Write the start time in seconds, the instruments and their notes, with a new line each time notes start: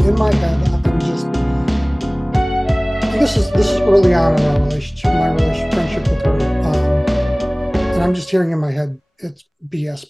Already playing: sub bass C#2, grand piano C#3 F3 G#3 B3 F4
0.00 kick
0.17 closed hi-hat
0.32 snare, closed hi-hat
0.52 snare
0.66 kick, closed hi-hat
0.84 sub bass B1, grand piano C#3 F3 G#3 B3 F4, kick
1.00 closed hi-hat
1.32 sub bass B1, grand piano C#3 F3 G#3 B3 F4, closed hi-hat
1.68 sub bass C#2, snare, closed hi-hat
2.01 sub bass F1, grand piano C#3 F3 G#3 B3 F4, closed hi-hat
2.34 sub bass F#1, grand piano A3 C#4 F#4, violin section F#5, kick, closed hi-hat
2.68 violin section E5, kick, closed hi-hat
3.02 snare, closed hi-hat
3.35 violin section D5, kick, closed hi-hat
3.54 sub bass A1, grand piano A3 C#4 F#4, kick
3.69 sub bass F#1, grand piano B3 D4 F#4, closed hi-hat
4.03 sub bass B1, grand piano B3 D4 F#4, violin section D5, kick, closed hi-hat
4.37 sub bass F#1, snare, closed hi-hat
4.56 kick
4.70 sub bass D#1, closed hi-hat
5.04 sub bass E1, grand piano E3 G#3 B3 D4 G#4, violin section F#5, kick, closed hi-hat
5.38 violin section E5, kick, closed hi-hat
5.71 snare, closed hi-hat
5.92 snare
6.05 violin section C#5, kick, closed hi-hat
6.23 sub bass G#1, grand piano E3 G#3 B3 D4 G#4, kick
6.38 sub bass B1, grand piano B3 D4 F#4, closed hi-hat
6.72 sub bass D2, grand piano B3 D4 F#4, violin section D5, closed hi-hat
7.07 sub bass B1, snare, closed hi-hat
7.40 sub bass F1, grand piano B3 D4 F#4, closed hi-hat
7.73 sub bass F#1, grand piano A3 C#4 F#4, violin section C#5, snare, floor tom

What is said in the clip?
in my head i'm just and this is this is early on in our relationship my relationship friendship with her um and i'm just hearing in my head it's bs